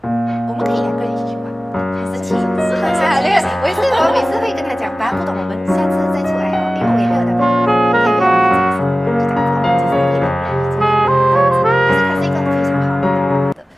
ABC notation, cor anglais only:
X:1
M:3/4
L:1/16
Q:1/4=106
K:Bbm
V:1 name="Cor anglais"
z12 | z12 | z12 | z12 |
z4 F2 A2 B A G2- | G2 z8 z2 | z4 A2 c2 d c B2- | B2 z8 z2 |]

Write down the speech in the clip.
我们可以两个人一起去玩，很神奇。是很神哈哈奇我也是，我每次会跟他讲，爸，不懂我们下次再出来哦，因为我也会有男朋友啊，他也会有他自己的生活啊，就讲不懂我们其实还可以两个人一起出去这样子。可是他是一个非常好玩的人来的。